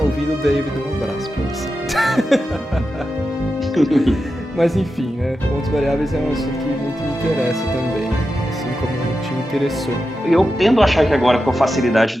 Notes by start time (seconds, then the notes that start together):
0.00 C2 C3 D#3 G3 C4 D#4 G4 C5 D#5, taiko
0.46 C2 C3, taiko low
0.67 C2 C3 G4 C5 G5
0.91 C2 C3 D5, taiko low
1.13 C2 C3 D#5
1.35 C2 C3 F4 F5, taiko
1.58 C2 C3
1.81 C2 C3
2.03 C2 C3 D#4 C5 D#5
2.27 G4
2.49 C2 C3 A#4, taiko low
2.70 G#1 G#2 G#3 C4 G#4 C5, taiko
2.95 G#4
3.16 G#1 G#2 A#4, taiko low
3.39 G#1 G#2 C5
3.62 G#1 G#2, taiko low
3.84 G#1 G#2
4.06 E1 E2 D3 B3 E4 G#4 B4 D5 E5, taiko
4.29 E1 E2
4.50 E1 E2
4.72 E1 E2, taiko low-mid
4.98 taiko high
5.19 E1 E2, taiko low
5.40 A1 A2 C3 A3 C4 A4 C5 A5, taiko, sub drop
5.64 A1 C5, taiko low
5.86 A1 A4 C5
6.09 A1 C3 E3 C4 C5, taiko low
6.31 A1 C5
6.75 E3 A3 E4 E5
6.99 A1 C5
7.20 A1 C5
7.67 A1 A4 C5, taiko low
7.89 A1 C5
8.11 A1 D3 F3 D4 C5 D5, taiko
8.34 A1 C5, taiko low
8.57 A1 A4 C5
8.79 A1 C5, taiko low
9.01 A1 C5
9.47 C3 E3 C4 C5
9.68 A1 C5
9.90 A1 C5
10.13 A2 C3 A3 A4
10.36 A1 A4 C5, taiko low
10.59 A1 C5
10.81 F1 A2 C3 A3 C4 A4 C5 F5 A5, taiko
11.03 F1 C5, taiko low
11.25 F1 A4 C5
11.47 F1 C3 F3 C4 C5, taiko low
11.70 F1 C5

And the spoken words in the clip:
ouvindo, David, um abraço pra você. Mas enfim, né? Fontes variáveis é um assunto que muito me interessa também, assim como te interessou. Eu tendo a achar que agora com a facilidade